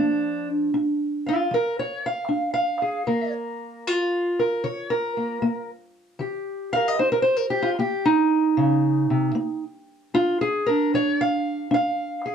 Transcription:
0, 0, Header, 1, 2, 480
1, 0, Start_track
1, 0, Tempo, 785340
1, 1887, Time_signature, 4, 2, 24, 8
1, 7547, End_track
2, 0, Start_track
2, 0, Title_t, "Steel-string acoustic guitar"
2, 0, Program_c, 0, 25
2, 0, Note_on_c, 0, 53, 43
2, 0, Note_on_c, 0, 58, 77
2, 0, Note_on_c, 0, 62, 90
2, 290, Note_off_c, 0, 62, 0
2, 421, Note_off_c, 0, 58, 0
2, 449, Note_off_c, 0, 53, 0
2, 452, Note_on_c, 0, 62, 64
2, 773, Note_on_c, 0, 77, 43
2, 786, Note_on_c, 0, 65, 80
2, 898, Note_off_c, 0, 62, 0
2, 922, Note_on_c, 0, 53, 59
2, 936, Note_off_c, 0, 65, 0
2, 941, Note_on_c, 0, 70, 90
2, 1093, Note_off_c, 0, 70, 0
2, 1096, Note_on_c, 0, 73, 84
2, 1248, Note_off_c, 0, 77, 0
2, 1251, Note_off_c, 0, 73, 0
2, 1259, Note_on_c, 0, 77, 87
2, 1373, Note_off_c, 0, 53, 0
2, 1397, Note_on_c, 0, 62, 72
2, 1543, Note_off_c, 0, 77, 0
2, 1550, Note_on_c, 0, 77, 95
2, 1723, Note_on_c, 0, 68, 44
2, 1851, Note_off_c, 0, 62, 0
2, 1864, Note_off_c, 0, 68, 0
2, 1875, Note_on_c, 0, 51, 70
2, 1875, Note_on_c, 0, 58, 47
2, 1877, Note_on_c, 0, 70, 45
2, 2038, Note_off_c, 0, 77, 0
2, 2330, Note_off_c, 0, 51, 0
2, 2367, Note_off_c, 0, 58, 0
2, 2367, Note_on_c, 0, 65, 90
2, 2683, Note_off_c, 0, 70, 0
2, 2686, Note_on_c, 0, 70, 77
2, 2687, Note_off_c, 0, 65, 0
2, 2834, Note_on_c, 0, 51, 60
2, 2835, Note_on_c, 0, 73, 89
2, 2846, Note_off_c, 0, 70, 0
2, 2996, Note_on_c, 0, 70, 92
2, 3000, Note_off_c, 0, 73, 0
2, 3159, Note_on_c, 0, 58, 42
2, 3290, Note_off_c, 0, 51, 0
2, 3310, Note_off_c, 0, 58, 0
2, 3312, Note_on_c, 0, 58, 75
2, 3481, Note_off_c, 0, 70, 0
2, 3768, Note_off_c, 0, 58, 0
2, 3783, Note_on_c, 0, 51, 70
2, 3792, Note_on_c, 0, 67, 46
2, 4112, Note_on_c, 0, 77, 102
2, 4132, Note_on_c, 0, 70, 43
2, 4204, Note_off_c, 0, 77, 0
2, 4204, Note_on_c, 0, 75, 92
2, 4244, Note_off_c, 0, 51, 0
2, 4270, Note_off_c, 0, 70, 0
2, 4271, Note_off_c, 0, 75, 0
2, 4273, Note_on_c, 0, 72, 86
2, 4276, Note_on_c, 0, 63, 60
2, 4348, Note_off_c, 0, 72, 0
2, 4350, Note_on_c, 0, 70, 101
2, 4411, Note_off_c, 0, 70, 0
2, 4414, Note_on_c, 0, 72, 92
2, 4501, Note_off_c, 0, 72, 0
2, 4501, Note_on_c, 0, 70, 85
2, 4552, Note_off_c, 0, 70, 0
2, 4578, Note_off_c, 0, 67, 0
2, 4585, Note_on_c, 0, 67, 91
2, 4660, Note_on_c, 0, 65, 81
2, 4703, Note_off_c, 0, 67, 0
2, 4730, Note_off_c, 0, 63, 0
2, 4739, Note_off_c, 0, 65, 0
2, 4759, Note_on_c, 0, 58, 63
2, 4764, Note_on_c, 0, 67, 85
2, 4923, Note_on_c, 0, 63, 95
2, 4925, Note_off_c, 0, 67, 0
2, 5211, Note_off_c, 0, 58, 0
2, 5238, Note_on_c, 0, 49, 74
2, 5561, Note_off_c, 0, 49, 0
2, 5563, Note_on_c, 0, 48, 61
2, 5711, Note_off_c, 0, 48, 0
2, 5714, Note_on_c, 0, 58, 74
2, 5884, Note_off_c, 0, 63, 0
2, 6168, Note_off_c, 0, 58, 0
2, 6198, Note_on_c, 0, 62, 61
2, 6201, Note_on_c, 0, 65, 108
2, 6361, Note_off_c, 0, 65, 0
2, 6364, Note_on_c, 0, 68, 93
2, 6518, Note_on_c, 0, 70, 93
2, 6525, Note_off_c, 0, 62, 0
2, 6525, Note_off_c, 0, 68, 0
2, 6533, Note_on_c, 0, 62, 46
2, 6682, Note_off_c, 0, 70, 0
2, 6685, Note_on_c, 0, 53, 66
2, 6691, Note_on_c, 0, 73, 92
2, 6849, Note_off_c, 0, 73, 0
2, 6851, Note_on_c, 0, 77, 101
2, 7134, Note_off_c, 0, 53, 0
2, 7149, Note_off_c, 0, 62, 0
2, 7156, Note_on_c, 0, 62, 78
2, 7168, Note_off_c, 0, 77, 0
2, 7176, Note_on_c, 0, 77, 100
2, 7491, Note_on_c, 0, 68, 49
2, 7547, Note_off_c, 0, 62, 0
2, 7547, Note_off_c, 0, 68, 0
2, 7547, Note_off_c, 0, 77, 0
2, 7547, End_track
0, 0, End_of_file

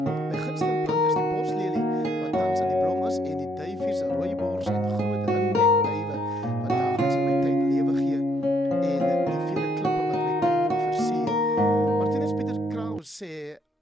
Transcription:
0, 0, Header, 1, 2, 480
1, 0, Start_track
1, 0, Tempo, 569260
1, 56, Time_signature, 4, 2, 24, 8
1, 2456, Tempo, 586510
1, 4856, Tempo, 570342
1, 8696, Tempo, 582524
1, 10820, End_track
2, 0, Start_track
2, 0, Title_t, "Steel-string acoustic guitar"
2, 0, Program_c, 0, 25
2, 50, Note_on_c, 0, 51, 77
2, 57, Note_on_c, 0, 66, 52
2, 280, Note_off_c, 0, 66, 0
2, 283, Note_on_c, 0, 68, 79
2, 511, Note_off_c, 0, 68, 0
2, 514, Note_on_c, 0, 66, 94
2, 745, Note_off_c, 0, 66, 0
2, 748, Note_on_c, 0, 70, 102
2, 974, Note_off_c, 0, 70, 0
2, 977, Note_on_c, 0, 66, 79
2, 1250, Note_on_c, 0, 63, 41
2, 1479, Note_on_c, 0, 58, 57
2, 1715, Note_off_c, 0, 66, 0
2, 1726, Note_on_c, 0, 68, 96
2, 1938, Note_off_c, 0, 58, 0
2, 1944, Note_off_c, 0, 63, 0
2, 1964, Note_off_c, 0, 68, 0
2, 1968, Note_off_c, 0, 51, 0
2, 1968, Note_on_c, 0, 42, 75
2, 1968, Note_on_c, 0, 66, 88
2, 2215, Note_on_c, 0, 61, 46
2, 3170, Note_off_c, 0, 61, 0
2, 3180, Note_on_c, 0, 61, 41
2, 3417, Note_off_c, 0, 66, 0
2, 3419, Note_off_c, 0, 42, 0
2, 3424, Note_on_c, 0, 41, 51
2, 3658, Note_off_c, 0, 41, 0
2, 3661, Note_on_c, 0, 42, 59
2, 3871, Note_off_c, 0, 61, 0
2, 3884, Note_off_c, 0, 42, 0
2, 3887, Note_on_c, 0, 44, 75
2, 3895, Note_on_c, 0, 66, 47
2, 4136, Note_off_c, 0, 66, 0
2, 4158, Note_on_c, 0, 68, 75
2, 4388, Note_off_c, 0, 68, 0
2, 4391, Note_on_c, 0, 66, 84
2, 4610, Note_off_c, 0, 66, 0
2, 4613, Note_on_c, 0, 70, 100
2, 4850, Note_off_c, 0, 70, 0
2, 4853, Note_on_c, 0, 68, 79
2, 5103, Note_on_c, 0, 63, 42
2, 5348, Note_on_c, 0, 46, 54
2, 5570, Note_off_c, 0, 68, 0
2, 5573, Note_on_c, 0, 66, 104
2, 5586, Note_off_c, 0, 46, 0
2, 5595, Note_on_c, 0, 48, 61
2, 5789, Note_off_c, 0, 44, 0
2, 5798, Note_off_c, 0, 63, 0
2, 5812, Note_off_c, 0, 66, 0
2, 5815, Note_on_c, 0, 65, 96
2, 5819, Note_off_c, 0, 48, 0
2, 5823, Note_on_c, 0, 49, 73
2, 6071, Note_on_c, 0, 61, 43
2, 7020, Note_off_c, 0, 61, 0
2, 7030, Note_on_c, 0, 61, 46
2, 7255, Note_off_c, 0, 65, 0
2, 7259, Note_off_c, 0, 49, 0
2, 7266, Note_on_c, 0, 53, 59
2, 7502, Note_off_c, 0, 61, 0
2, 7509, Note_on_c, 0, 60, 53
2, 7515, Note_on_c, 0, 61, 49
2, 7520, Note_on_c, 0, 65, 49
2, 7712, Note_off_c, 0, 53, 0
2, 7714, Note_off_c, 0, 60, 0
2, 7717, Note_off_c, 0, 61, 0
2, 7734, Note_on_c, 0, 51, 73
2, 7746, Note_on_c, 0, 63, 53
2, 7980, Note_off_c, 0, 65, 0
2, 7984, Note_on_c, 0, 68, 84
2, 8219, Note_off_c, 0, 68, 0
2, 8224, Note_on_c, 0, 66, 98
2, 8462, Note_off_c, 0, 63, 0
2, 8465, Note_on_c, 0, 63, 85
2, 8700, Note_off_c, 0, 66, 0
2, 8708, Note_on_c, 0, 65, 84
2, 8935, Note_off_c, 0, 65, 0
2, 8938, Note_on_c, 0, 66, 90
2, 9171, Note_on_c, 0, 58, 55
2, 9176, Note_off_c, 0, 63, 0
2, 9403, Note_off_c, 0, 66, 0
2, 9407, Note_on_c, 0, 70, 107
2, 9656, Note_on_c, 0, 44, 74
2, 9663, Note_on_c, 0, 63, 50
2, 9681, Note_off_c, 0, 58, 0
2, 9891, Note_off_c, 0, 63, 0
2, 9901, Note_on_c, 0, 63, 41
2, 10820, Note_off_c, 0, 44, 0
2, 10820, Note_off_c, 0, 51, 0
2, 10820, Note_off_c, 0, 63, 0
2, 10820, Note_off_c, 0, 70, 0
2, 10820, End_track
0, 0, End_of_file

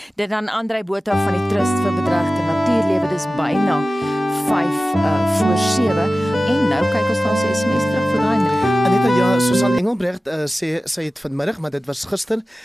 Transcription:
0, 0, Header, 1, 3, 480
1, 0, Start_track
1, 0, Key_signature, 1, "major"
1, 0, Tempo, 946372
1, 570, Time_signature, 4, 2, 24, 8
1, 1048, Tempo, 975610
1, 2008, Tempo, 928793
1, 3928, Tempo, 892857
1, 5031, End_track
2, 0, Start_track
2, 0, Title_t, "Bandoneon"
2, 0, Program_c, 0, 23
2, 557, Note_on_c, 0, 67, 47
2, 786, Note_off_c, 0, 67, 0
2, 803, Note_on_c, 0, 66, 39
2, 1042, Note_on_c, 0, 64, 46
2, 1044, Note_off_c, 0, 66, 0
2, 1518, Note_on_c, 0, 62, 42
2, 1520, Note_off_c, 0, 64, 0
2, 1768, Note_off_c, 0, 62, 0
2, 1772, Note_on_c, 0, 67, 48
2, 2245, Note_on_c, 0, 66, 46
2, 2249, Note_off_c, 0, 67, 0
2, 2486, Note_off_c, 0, 66, 0
2, 2488, Note_on_c, 0, 64, 49
2, 2725, Note_on_c, 0, 66, 43
2, 2728, Note_off_c, 0, 64, 0
2, 2967, Note_off_c, 0, 66, 0
2, 2973, Note_on_c, 0, 69, 46
2, 3204, Note_on_c, 0, 71, 51
2, 3207, Note_off_c, 0, 69, 0
2, 3447, Note_off_c, 0, 71, 0
2, 3451, Note_on_c, 0, 72, 56
2, 4168, Note_on_c, 0, 69, 52
2, 4171, Note_off_c, 0, 72, 0
2, 4408, Note_on_c, 0, 67, 59
2, 4411, Note_off_c, 0, 69, 0
2, 4644, Note_off_c, 0, 67, 0
2, 4652, Note_on_c, 0, 71, 58
2, 4889, Note_off_c, 0, 71, 0
2, 4890, Note_on_c, 0, 72, 50
2, 5031, Note_off_c, 0, 72, 0
2, 5031, End_track
3, 0, Start_track
3, 0, Title_t, "Nylon-string guitar"
3, 0, Program_c, 1, 24
3, 567, Note_on_c, 1, 43, 39
3, 806, Note_on_c, 1, 59, 26
3, 1045, Note_on_c, 1, 50, 31
3, 1185, Note_off_c, 1, 59, 0
3, 1274, Note_on_c, 1, 62, 28
3, 1422, Note_off_c, 1, 50, 0
3, 1502, Note_off_c, 1, 43, 0
3, 1522, Note_on_c, 1, 50, 28
3, 1670, Note_off_c, 1, 62, 0
3, 1765, Note_on_c, 1, 59, 28
3, 1914, Note_off_c, 1, 50, 0
3, 2006, Note_on_c, 1, 50, 29
3, 2150, Note_off_c, 1, 59, 0
3, 2246, Note_on_c, 1, 62, 34
3, 2391, Note_off_c, 1, 50, 0
3, 2482, Note_on_c, 1, 43, 37
3, 2486, Note_off_c, 1, 62, 0
3, 2720, Note_on_c, 1, 57, 30
3, 2964, Note_on_c, 1, 50, 32
3, 3109, Note_off_c, 1, 57, 0
3, 3209, Note_on_c, 1, 62, 30
3, 3351, Note_off_c, 1, 50, 0
3, 3426, Note_off_c, 1, 43, 0
3, 3446, Note_on_c, 1, 43, 37
3, 3594, Note_off_c, 1, 62, 0
3, 3685, Note_on_c, 1, 57, 34
3, 3916, Note_on_c, 1, 50, 37
3, 4071, Note_off_c, 1, 57, 0
3, 4166, Note_on_c, 1, 62, 35
3, 4310, Note_off_c, 1, 50, 0
3, 4388, Note_off_c, 1, 43, 0
3, 4406, Note_on_c, 1, 47, 48
3, 4410, Note_off_c, 1, 62, 0
3, 4636, Note_on_c, 1, 59, 31
3, 4882, Note_on_c, 1, 55, 34
3, 5024, Note_off_c, 1, 59, 0
3, 5031, Note_off_c, 1, 47, 0
3, 5031, Note_off_c, 1, 55, 0
3, 5031, End_track
0, 0, End_of_file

